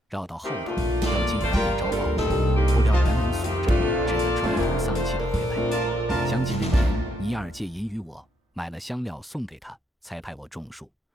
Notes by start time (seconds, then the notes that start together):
0.43 D#3 A3 C4 G4
0.66 A3 A#3 D4 F4
0.77 A#1, kick, open hi-hat
1.02 A#3 F4 A4 D5, snare, ride
1.28 D2
1.40 A1 A3 D4 F4 C5, open hi-hat
1.52 G1 G3 D4 F4 A#4 D5 G5, kick, open hi-hat
1.80 A3 D4 F4 C5
1.91 G3 A#3 D4 F4 A4 A#4, closed hi-hat
2.04 D2
2.16 A#1 G3 C4 D#4 A4, snare
2.28 C2 A#3 D4 D#4 G4, kick, open hi-hat
2.55 D#3 A#3 C4 G4
2.68 closed hi-hat
2.91 A3 C4 D#4 F4 C5 D#5 A5
3.05 F2, kick, open hi-hat
3.43 D#3 A3 C4 G4, closed hi-hat
3.66 C2 A3 A#3 C4 D4 F4 A4, kick, ride
3.80 A#1 F4 A4 D5 A5
4.05 A#3 F4 A4 D5
4.19 closed hi-hat
4.43 A1 A3 C4 D4 F4 C5, open hi-hat
4.56 F1 F3 A3 D4 A#4, kick, open hi-hat
4.81 F3 A#3 D4 A4
4.93 A3 D4 F4 C5, closed hi-hat
5.18 F3 D4 A4 A#4
5.34 A#1, kick, open hi-hat
5.56 A3 C4 D4 F4
5.71 F4 A#4 D5 A5, closed hi-hat
6.09 F1 A3 C4 D4 F4 A#4 D5 A5, kick, open hi-hat
6.49 snare
6.61 snare
6.72 A#1 A3 C4 D4 F4 A#4 D5 A5, kick, snare, crash